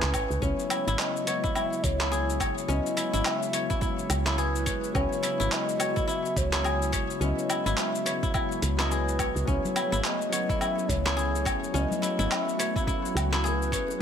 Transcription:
Already playing: A3 C#4 E4 G#4 B4 C#5
0.02 C#2, clap, shaker
0.14 G#1 C#5, kick, closed hi-hat, low woodblock, shaker
0.30 C#2, high bongo, shaker
0.40 C#2 C#3 F#3 G#3 B3 C#4 E4 C#5, kick, shaker
0.59 shaker
0.70 E4, closed hi-hat, low woodblock, shaker
0.87 G#1 E4, shaker
0.99 D#5, clap, shaker
1.16 shaker
1.25 F#3 B3 C#5, closed hi-hat, shaker
1.29 F#4
1.44 E4, kick, shaker
1.55 E4 E5, low woodblock, shaker
1.73 shaker
1.84 C#2 C#5, kick, closed hi-hat, shaker
2.00 E4, clap, shaker
2.12 G#4, shaker
2.30 shaker
2.40 G#1 C#5, kick, closed hi-hat, low woodblock, shaker
2.58 shaker
2.66 C#2 F#3 B3 C#4 E4 D#5, shaker
2.86 shaker
2.97 E4, closed hi-hat, shaker
3.13 G#1 E4, shaker
3.25 E5, clap, low woodblock, shaker
3.42 shaker
3.51 F#3 B3 C#5, closed hi-hat, shaker
3.55 E4
3.70 E4, kick, shaker
3.81 E4, kick, shaker
3.99 shaker
4.10 C#2, closed hi-hat, low woodblock, shaker
4.26 E4, clap, shaker
4.32 C#5
4.38 G#4 B4, shaker
4.55 shaker
4.66 G#1 C#5, kick, closed hi-hat, shaker
4.84 shaker
4.93 C#2 F#3 B3 C#4 C#5, kick, low woodblock, shaker
4.97 E4
5.12 shaker
5.23 E4, closed hi-hat, shaker
5.40 G#1 E4, shaker
5.52 E5, clap, shaker
5.57 D#5
5.69 shaker
5.78 F#3 B3 C#5, closed hi-hat, low woodblock, shaker
5.82 F#4
5.96 E4, kick, shaker
6.07 E4 E5, shaker
6.25 shaker
6.36 C#2 C#5, kick, closed hi-hat, shaker
6.53 E4, clap, shaker
6.64 G#4, low woodblock, shaker
6.82 shaker
6.92 G#1 C#5, kick, closed hi-hat, shaker
7.10 shaker
7.20 C#2 F#3 B3 C#4 D#5, shaker
7.24 E4
7.39 shaker
7.49 E4, closed hi-hat, low woodblock, shaker
7.66 G#1 E4, shaker
7.77 E5, clap, shaker
7.95 shaker
8.03 F#3 B3 E4 C#5, closed hi-hat, shaker
8.23 E4, kick, shaker
8.34 E4, kick, low woodblock, shaker
8.52 shaker
8.62 C#2, closed hi-hat, shaker
8.77 F#3 B3 E4, clap, shaker
8.81 D#5
8.91 G#4 B4, shaker
9.08 shaker
9.19 B1 C#5, kick, closed hi-hat, low woodblock, shaker
9.36 C#2, shaker
9.45 C#2 F#3 A3 B3 C#4 E4 G#4 C#5, kick, shaker
9.65 low conga, shaker
9.76 E4, closed hi-hat, low woodblock, shaker
9.92 G#1 E4, high bongo, high conga, shaker
10.04 D#5, clap, shaker
10.21 shaker
10.29 F#3 B3 C#5, closed hi-hat, shaker
10.33 F#4
10.49 E4, kick, shaker
10.60 E4 E5, low woodblock, shaker
10.78 high bongo, shaker
10.89 C#2 C#5, kick, closed hi-hat, shaker
11.05 E4, clap, shaker
11.17 G#4, high bongo, shaker
11.35 shaker
11.45 G#1 C#5, kick, closed hi-hat, low woodblock, shaker
11.62 high conga, shaker
11.72 C#2 F#3 B3 C#4 E4 F#4 D#5, shaker
11.91 low conga, shaker
12.02 E4, closed hi-hat, shaker
12.19 G#1 E4, high bongo, high conga, shaker
12.30 E5, clap, low woodblock, shaker
12.49 shaker
12.57 F#3 B3 E4 C#5, closed hi-hat, high bongo, shaker
12.76 E4, kick, shaker
12.87 E4, kick, shaker
13.05 shaker
13.15 C#2, closed hi-hat, low woodblock, shaker
13.32 E4, clap, shaker
13.44 G#4 B4, shaker
13.62 shaker
13.72 G#1 C#5, kick, closed hi-hat, shaker
13.88 high bongo, shaker
13.98 F#3

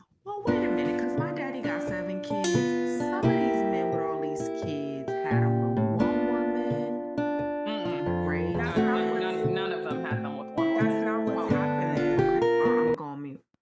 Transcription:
0.47 G2 B3 D4 F4
1.18 D3
1.64 D4
1.87 D2
2.30 D4
2.44 F4
2.54 D3 B3
3.00 D4
3.23 C3 A#3 E4 G4
3.92 E3
4.40 E4
4.62 G2
5.08 G4
5.31 A#2
5.77 A2
5.99 G2 B3 D4 F4
6.70 D3
7.18 D4
7.39 D2
7.85 F4
8.06 F2
8.54 E2
8.75 D2 A3 C4 F#4
9.44 D3
9.90 C4
10.11 A2
10.58 E4
10.80 D3 A3
11.27 C4
11.49 G2 D3 B3 D4
11.95 D4 F4
12.18 D3 G4
12.42 A#4
12.65 B3
12.87 D2

